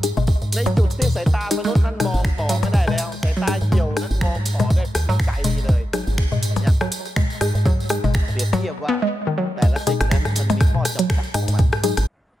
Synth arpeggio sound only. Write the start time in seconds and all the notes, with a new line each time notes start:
0.17 G#3
0.66 F#3
1.02 D#3
1.26 D#3
1.51 D#4
1.65 G#3
2.00 G#3
2.49 F#3
2.88 G#3
3.37 F#3
3.72 G#3
4.21 F#3
4.60 G#3
5.09 F#3
5.44 G#3
5.93 F#3
6.32 G#3
6.81 F#3
7.16 G#3
7.66 F#3
8.04 G#3
8.53 F#3
8.88 B3
9.02 G#3
9.27 D#3
9.38 F#3
9.62 G#3
10.11 F#3
10.50 G#3
10.99 F#3
11.34 G#3
11.84 F#3